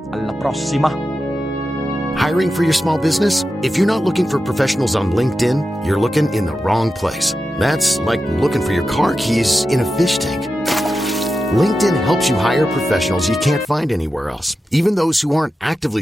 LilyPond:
<<
  \new Staff \with { instrumentName = "Trumpet section" } { \time 3/4 \key cis \minor \tempo 4 = 53 gis'4 cis''4 \tuplet 3/2 { b'4 a'8 } | gis'2 bis'8 dis''8 | cis''4 b'4 a'4 | gis'8 ges'8 a'4 cis''8 ees''16 c''16 | }
  \new Staff \with { instrumentName = "Euphonium" } { \time 3/4 \key cis \minor e2 fis4 | dis2~ dis8 r8 | r4 fis'8 e'8 fis'8 cis'8 | ees'4 c'8 e'8 ees'4 | }
  \new Staff \with { instrumentName = "Flugelhorn" } { \time 3/4 \key cis \minor dis'8. r16 cis'2 | bis4 bis8 dis'8 cis'8 bis8 | e'4 dis'4 cis'4 | ees'4 ges'8 e'8 ees'8. r16 | }
  \new Staff \with { instrumentName = "Trombone" } { \clef bass \time 3/4 \key cis \minor e4 gis8 b8 cis'4 | bis2~ bis8 r8 | e8 fis8 gis8 a4. | gis4 ges4.~ ges16 r16 | }
  \new Staff \with { instrumentName = "Tuba" } { \clef bass \time 3/4 \key cis \minor cis,2 fis,4 | gis,2~ gis,8 r8 | cis,2. | c,2~ c,8. r16 | }
>>